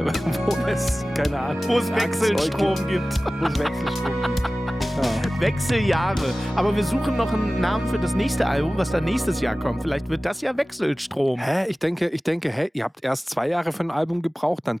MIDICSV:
0, 0, Header, 1, 6, 480
1, 0, Start_track
1, 0, Key_signature, 5, "major"
1, 0, Tempo, 749064
1, 802, Time_signature, 6, 3, 24, 8
1, 1770, Tempo, 805369
1, 2730, Tempo, 868307
1, 3210, Tempo, 928793
1, 3690, Tempo, 961538
1, 6522, End_track
2, 0, Start_track
2, 0, Title_t, "Tonewheel organ"
2, 0, Program_c, 0, 16
2, 0, Note_on_c, 0, 64, 51
2, 0, Note_on_c, 0, 68, 56
2, 0, Note_on_c, 0, 78, 47
2, 0, Note_on_c, 0, 85, 60
2, 783, Note_off_c, 0, 85, 0
2, 790, Note_off_c, 0, 78, 0
2, 791, Note_off_c, 0, 68, 0
2, 798, Note_on_c, 0, 70, 60
2, 800, Note_on_c, 0, 80, 51
2, 800, Note_on_c, 0, 87, 62
2, 2219, Note_off_c, 0, 64, 0
2, 2224, Note_off_c, 0, 70, 0
2, 2225, Note_off_c, 0, 80, 0
2, 2225, Note_off_c, 0, 87, 0
2, 2239, Note_on_c, 0, 82, 49
2, 2242, Note_on_c, 0, 71, 52
2, 2244, Note_on_c, 0, 85, 61
2, 2245, Note_on_c, 0, 75, 50
2, 3677, Note_off_c, 0, 82, 0
2, 3678, Note_off_c, 0, 71, 0
2, 3679, Note_off_c, 0, 75, 0
2, 3679, Note_off_c, 0, 85, 0
2, 3691, Note_on_c, 0, 61, 53
2, 3692, Note_on_c, 0, 66, 45
2, 3692, Note_on_c, 0, 70, 50
2, 3694, Note_on_c, 0, 59, 48
2, 3694, Note_on_c, 0, 75, 60
2, 5511, Note_off_c, 0, 61, 0
2, 5511, Note_off_c, 0, 66, 0
2, 5511, Note_off_c, 0, 70, 0
2, 5512, Note_off_c, 0, 59, 0
2, 5512, Note_off_c, 0, 75, 0
2, 6522, End_track
3, 0, Start_track
3, 0, Title_t, "Horn section"
3, 0, Program_c, 1, 61
3, 99, Note_on_c, 1, 68, 65
3, 101, Note_on_c, 1, 66, 69
3, 102, Note_on_c, 1, 61, 83
3, 102, Note_on_c, 1, 73, 91
3, 781, Note_off_c, 1, 68, 0
3, 782, Note_off_c, 1, 66, 0
3, 783, Note_off_c, 1, 61, 0
3, 783, Note_off_c, 1, 73, 0
3, 818, Note_on_c, 1, 61, 61
3, 820, Note_on_c, 1, 64, 58
3, 822, Note_on_c, 1, 58, 78
3, 822, Note_on_c, 1, 70, 84
3, 1506, Note_off_c, 1, 61, 0
3, 1508, Note_off_c, 1, 64, 0
3, 1534, Note_off_c, 1, 58, 0
3, 1534, Note_off_c, 1, 70, 0
3, 1541, Note_on_c, 1, 64, 57
3, 1543, Note_on_c, 1, 70, 57
3, 1548, Note_on_c, 1, 61, 68
3, 1548, Note_on_c, 1, 73, 74
3, 2014, Note_off_c, 1, 61, 0
3, 2014, Note_off_c, 1, 73, 0
3, 2224, Note_off_c, 1, 64, 0
3, 2225, Note_off_c, 1, 70, 0
3, 2252, Note_on_c, 1, 59, 89
3, 2252, Note_on_c, 1, 71, 97
3, 2254, Note_on_c, 1, 63, 69
3, 2255, Note_on_c, 1, 66, 64
3, 3194, Note_off_c, 1, 59, 0
3, 3194, Note_off_c, 1, 71, 0
3, 3195, Note_off_c, 1, 63, 0
3, 3196, Note_off_c, 1, 66, 0
3, 3697, Note_on_c, 1, 63, 67
3, 3697, Note_on_c, 1, 75, 73
3, 5514, Note_off_c, 1, 63, 0
3, 5514, Note_off_c, 1, 75, 0
3, 6522, End_track
4, 0, Start_track
4, 0, Title_t, "Upright piano"
4, 0, Program_c, 2, 0
4, 0, Control_c, 2, 64, 127
4, 0, Note_on_c, 2, 52, 53
4, 0, Note_on_c, 2, 56, 61
4, 0, Note_on_c, 2, 64, 55
4, 0, Note_on_c, 2, 66, 57
4, 0, Note_on_c, 2, 73, 67
4, 65, Note_off_c, 2, 52, 0
4, 84, Note_off_c, 2, 56, 0
4, 84, Note_on_c, 2, 56, 57
4, 86, Note_off_c, 2, 64, 0
4, 86, Note_on_c, 2, 64, 53
4, 89, Note_off_c, 2, 66, 0
4, 89, Note_on_c, 2, 66, 54
4, 91, Note_off_c, 2, 73, 0
4, 91, Note_on_c, 2, 73, 54
4, 132, Note_off_c, 2, 73, 0
4, 132, Note_on_c, 2, 75, 63
4, 587, Note_off_c, 2, 56, 0
4, 588, Note_off_c, 2, 64, 0
4, 589, Note_off_c, 2, 66, 0
4, 611, Note_off_c, 2, 75, 0
4, 797, Note_on_c, 2, 56, 52
4, 799, Note_on_c, 2, 64, 61
4, 802, Note_on_c, 2, 68, 53
4, 805, Note_on_c, 2, 75, 63
4, 810, Control_c, 2, 64, 0
4, 839, Note_on_c, 2, 58, 65
4, 842, Note_off_c, 2, 56, 0
4, 913, Control_c, 2, 64, 127
4, 1305, Note_off_c, 2, 64, 0
4, 1307, Note_off_c, 2, 68, 0
4, 1308, Note_off_c, 2, 75, 0
4, 1325, Note_off_c, 2, 58, 0
4, 1516, Note_on_c, 2, 58, 57
4, 1521, Note_on_c, 2, 64, 51
4, 1525, Note_on_c, 2, 68, 52
4, 1527, Note_on_c, 2, 75, 60
4, 2024, Note_off_c, 2, 58, 0
4, 2026, Note_off_c, 2, 64, 0
4, 2028, Note_off_c, 2, 68, 0
4, 2029, Note_off_c, 2, 75, 0
4, 2236, Note_on_c, 2, 59, 63
4, 2240, Note_on_c, 2, 63, 51
4, 2242, Note_on_c, 2, 47, 47
4, 2242, Note_on_c, 2, 82, 50
4, 2246, Note_on_c, 2, 73, 67
4, 2247, Control_c, 2, 64, 0
4, 2360, Control_c, 2, 64, 127
4, 2753, Note_off_c, 2, 59, 0
4, 2755, Note_off_c, 2, 63, 0
4, 2756, Note_off_c, 2, 82, 0
4, 2758, Note_off_c, 2, 73, 0
4, 2946, Note_off_c, 2, 47, 0
4, 2965, Note_on_c, 2, 59, 62
4, 2967, Note_on_c, 2, 63, 61
4, 2968, Note_on_c, 2, 82, 61
4, 2972, Note_on_c, 2, 75, 74
4, 3471, Note_off_c, 2, 59, 0
4, 3472, Note_off_c, 2, 63, 0
4, 3472, Note_off_c, 2, 82, 0
4, 3474, Note_off_c, 2, 75, 0
4, 3678, Note_on_c, 2, 59, 61
4, 3685, Note_on_c, 2, 63, 54
4, 3691, Note_on_c, 2, 35, 56
4, 3696, Note_on_c, 2, 70, 51
4, 3697, Control_c, 2, 64, 0
4, 3704, Note_on_c, 2, 73, 64
4, 3791, Control_c, 2, 64, 127
4, 5705, Note_off_c, 2, 59, 0
4, 5712, Note_off_c, 2, 63, 0
4, 5717, Note_off_c, 2, 35, 0
4, 5722, Note_off_c, 2, 70, 0
4, 5730, Note_off_c, 2, 73, 0
4, 6387, Control_c, 2, 64, 0
4, 6522, End_track
5, 0, Start_track
5, 0, Title_t, "Slap bass"
5, 0, Program_c, 3, 36
5, 0, Note_on_c, 3, 40, 86
5, 65, Note_off_c, 3, 40, 0
5, 93, Note_on_c, 3, 35, 83
5, 778, Note_off_c, 3, 35, 0
5, 800, Note_on_c, 3, 42, 91
5, 1498, Note_off_c, 3, 42, 0
5, 1522, Note_on_c, 3, 37, 81
5, 2215, Note_off_c, 3, 37, 0
5, 2241, Note_on_c, 3, 35, 72
5, 2945, Note_off_c, 3, 35, 0
5, 2965, Note_on_c, 3, 30, 78
5, 3669, Note_off_c, 3, 30, 0
5, 3690, Note_on_c, 3, 35, 72
5, 5716, Note_off_c, 3, 35, 0
5, 6522, End_track
6, 0, Start_track
6, 0, Title_t, "Drums"
6, 92, Note_on_c, 9, 42, 77
6, 98, Note_on_c, 9, 37, 91
6, 156, Note_off_c, 9, 42, 0
6, 162, Note_off_c, 9, 37, 0
6, 326, Note_on_c, 9, 42, 45
6, 390, Note_off_c, 9, 42, 0
6, 561, Note_on_c, 9, 42, 61
6, 567, Note_on_c, 9, 36, 76
6, 625, Note_off_c, 9, 42, 0
6, 631, Note_off_c, 9, 36, 0
6, 801, Note_on_c, 9, 42, 60
6, 802, Note_on_c, 9, 36, 90
6, 865, Note_off_c, 9, 42, 0
6, 866, Note_off_c, 9, 36, 0
6, 1040, Note_on_c, 9, 42, 37
6, 1104, Note_off_c, 9, 42, 0
6, 1281, Note_on_c, 9, 42, 60
6, 1345, Note_off_c, 9, 42, 0
6, 1524, Note_on_c, 9, 42, 73
6, 1530, Note_on_c, 9, 37, 93
6, 1588, Note_off_c, 9, 42, 0
6, 1594, Note_off_c, 9, 37, 0
6, 1771, Note_on_c, 9, 42, 44
6, 1830, Note_off_c, 9, 42, 0
6, 2004, Note_on_c, 9, 42, 55
6, 2006, Note_on_c, 9, 36, 77
6, 2063, Note_off_c, 9, 42, 0
6, 2066, Note_off_c, 9, 36, 0
6, 2241, Note_on_c, 9, 36, 87
6, 2243, Note_on_c, 9, 42, 60
6, 2301, Note_off_c, 9, 36, 0
6, 2302, Note_off_c, 9, 42, 0
6, 2481, Note_on_c, 9, 42, 40
6, 2541, Note_off_c, 9, 42, 0
6, 2728, Note_on_c, 9, 42, 60
6, 2731, Note_on_c, 9, 36, 74
6, 2783, Note_off_c, 9, 42, 0
6, 2786, Note_off_c, 9, 36, 0
6, 2970, Note_on_c, 9, 38, 43
6, 3025, Note_off_c, 9, 38, 0
6, 3090, Note_on_c, 9, 38, 46
6, 3145, Note_off_c, 9, 38, 0
6, 3208, Note_on_c, 9, 48, 64
6, 3260, Note_off_c, 9, 48, 0
6, 3326, Note_on_c, 9, 47, 55
6, 3377, Note_off_c, 9, 47, 0
6, 3444, Note_on_c, 9, 45, 70
6, 3495, Note_off_c, 9, 45, 0
6, 3567, Note_on_c, 9, 43, 59
6, 3618, Note_off_c, 9, 43, 0
6, 3688, Note_on_c, 9, 55, 63
6, 3690, Note_on_c, 9, 36, 74
6, 3693, Note_on_c, 9, 38, 74
6, 3738, Note_off_c, 9, 55, 0
6, 3740, Note_off_c, 9, 36, 0
6, 3743, Note_off_c, 9, 38, 0
6, 6522, End_track
0, 0, End_of_file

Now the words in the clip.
wo es, keine Ahnung, wo es Wechselstrom gibt. gibt, wo es Wechselstrom gibt. Ja. Wechseljahre. Aber wir suchen noch einen Namen für das nächste Album, was dann nächstes Jahr kommt. Vielleicht wird das ja Wechselstrom. Hä? Ich denke, ich denke, hä, ihr habt erst zwei Jahre für ein Album gebraucht, dann